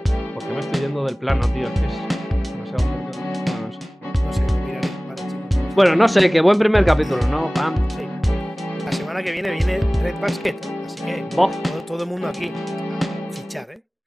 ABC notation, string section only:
X:1
M:4/4
L:1/16
Q:"Swing 16ths" 1/4=88
K:Amix
V:1 name="String section"
[E,G,A,CG]2 [E,G,A,CG]4 z [E,G,A,CG] [E,G,A,CG]6- [E,G,A,CG] z | [D,F,B,CF]2 [D,F,B,CF]4 z [D,F,B,CF] [D,F,B,CF]6 [D,F,B,CF]2 | [D,F,B,CF]2 [D,F,B,CF]4 z [D,F,B,CF] [D,F,B,CF]6- [D,F,B,CF] z | [E,G,A,CG]2 [E,G,A,CG]4 z [E,G,A,CG] [E,G,A,CG]6 [E,G,A,CG]2 |
[E,G,A,CG]2 [E,G,A,CG]4 z [E,G,A,CG] [E,G,A,CG]6- [E,G,A,CG] z |]